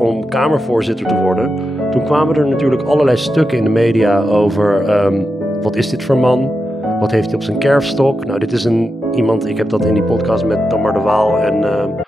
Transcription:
grand piano
Already playing: F2 C3 A3 C4 E4 A4 C5 E5
0.31 A3 A4 C5 F5
0.69 C4
1.05 F#2 A4 C#5 F#5
1.42 C#3
1.78 A3 A4 C#5 E5
2.15 C#3
2.51 E3 E4 A4 C#5
2.88 C#3 C#5
3.25 E3 E4 A4 C#5
3.62 C#4
3.99 G#2 D4 E4 B4
4.33 E3
4.69 B3 B4 D5
5.06 E3
5.41 G#3 B4 D5
5.78 E3
6.12 G#3 B4 E5
6.48 B3
6.83 A2 C#5 F#5
7.19 E3
7.54 C#4 G#4 C#5 E5
7.91 E3
8.28 C#4
8.65 E3
9.02 C#4 E4 G#4 C#5
9.42 A2
9.80 F2 E4 A4 C5
9.97 B4
10.16 C3 C5
10.32 D5
10.52 A3 E5
10.70 F5
10.89 C3 G5
11.08 A5
11.27 E3 A4 C5 E5
11.63 C3
11.98 E3 A4 C5 F5

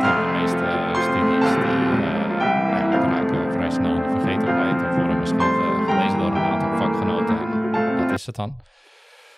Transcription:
grand piano
0.03 F1 F2 F5 C6 F6
0.17 A3
0.28 C4
0.39 A4
0.52 F4
0.63 G4
0.74 F4
0.86 A4
0.95 F4 C5 C6
1.09 C4
1.21 A3
1.33 C4
1.42 D#1 D#2 A4 F5 A5
1.57 F3
1.68 C4
1.80 F4
1.92 C#2
2.05 F3
2.17 A#3
2.30 F4
2.40 C2 G4 E5 G5
2.56 E3
2.68 A#3
2.82 E4
2.92 F1 F2 F4 C5 F5
3.07 F3
3.21 A3
3.33 F3
3.46 C4
3.60 D4
3.73 C4
3.84 A3
3.98 C4
4.10 A3
4.23 F3
4.36 A3
4.46 F2 F4 C5 F5
4.60 C4
4.71 F3
4.84 C4
4.97 F3
5.08 A3
5.20 C4
5.31 A3
5.40 G3 C5 A5 C6
5.54 A3
5.67 G3
5.79 A3
5.88 G2 A#4 G5 A#5
6.02 A#3
6.14 E3
6.25 A#3
6.35 E3 G4 E5 G5
6.49 A#3
6.61 E3
6.73 A#3
6.84 A3
6.95 A#3
7.06 A3
7.18 A#3
7.29 A2
7.41 F4
7.52 A3
7.64 F4
7.74 A3 A4 F5 A5
7.88 C4
7.99 F4
8.10 C4

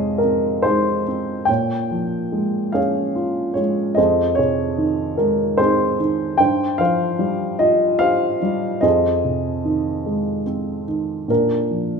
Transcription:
grand piano
Already playing: F2 C3 G#3 G#4 C5 C#5 D#5 F5
0.18 A#4
0.24 C4
0.62 G#3 D#4 G#4 C5
1.07 C4
1.45 A#2 C#5 G5
1.91 F3
2.32 G#3
2.72 C#4 G#4 C#5 F5
3.15 F4
3.54 G#3 C#5
3.95 F2 G#4 C5 D#5
4.35 C3 G#4 C#5
4.78 D#3
5.17 G#3 A#4
5.58 C4 D#4 G#4 C5
6.00 D#3
6.38 G2 C5 G5
6.78 F3 C5 F5
7.19 G3
7.59 F4 D#5
7.99 G4 C5 F5
8.43 G3
8.81 F2 G#4 C5 D#5
9.24 C3
9.65 D#3
10.06 G#3
10.46 C4
10.88 D#3
11.28 A#2 D4 A#4
11.70 F3

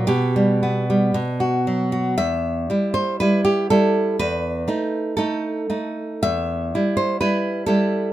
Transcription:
nylon-string guitar
0.07 B2 G4
0.36 G3
0.63 B3
0.90 G3
1.14 B2
1.40 F#4
1.67 F#3
1.92 F#4
2.18 E2 E5
2.70 G3 E4
2.94 C5
3.20 G3 E4 B4
3.45 G4
3.70 G3 E4 A4
4.19 E2 B4
4.68 A3 D#4
5.17 A3 D#4 A4
5.70 A3 D#4
6.23 E2 E5
6.75 G3 E4
6.97 C5
7.21 G3 E4 B4
7.66 G3 E4 A4

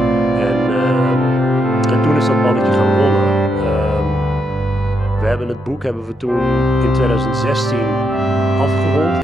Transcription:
pipe organ
Already playing: B2 C4 F4 D5
0.70 C3 C5
0.94 B4
1.17 A4
1.40 G4
1.63 A2 A4
2.54 G2 G3 D4 G4 C5
3.49 D2 D3 B4
4.43 G1 G2
4.98 C5
5.06 B4
5.16 A4
5.24 B4
6.27 C2 C3 C4 G4 C5
7.18 A2
7.64 D5
8.09 G2 E5
9.00 F2 F5

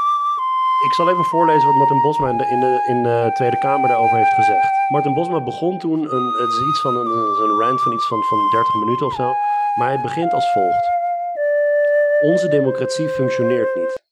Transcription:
flute
Already playing: D6
0.39 C6
1.32 A#5
2.26 G#5
3.22 G5
6.08 D#6
7.07 D6
8.11 C6
9.17 G#5
10.23 F5
11.36 D5
12.65 C5

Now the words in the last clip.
ik zal even voorlezen wat Martin Bosma in de, in, de, in de Tweede Kamer daarover heeft gezegd. Martin Bosma begon toen, een, het is iets van een, een rant van iets van, van 30 minuten of zo, maar hij begint als volgt. Onze democratie functioneert niet.